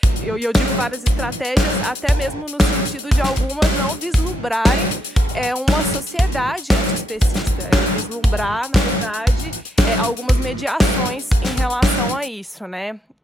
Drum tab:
HH |xx-xxxxxxxxxxxxx|xx-xxxxxxxxxxxxx|xx-xxxxxxxxxxxxx|xx-xxxxxxxxxxxxx|
SD |----o-------o---|----o----o--o---|----o-------o---|----o----o--o---|
BD |o---o---o---o---|o---o---o-o-o---|o---o---o---o---|o---o---o-o-o---|

HH |xx-xxxxxxxxxxxxx|xx-xxxxxxxxxxxxx|
SD |----o-------o---|----o----o--o---|
BD |o---o---o---o---|o---o---o-o-o---|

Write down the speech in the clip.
E eu, eu, digo várias estratégias, até mesmo no sentido de algumas não vislumbrarem é, uma sociedade antiespecista. É vislumbrar, na verdade, é, algumas mediações em relação a isso, né?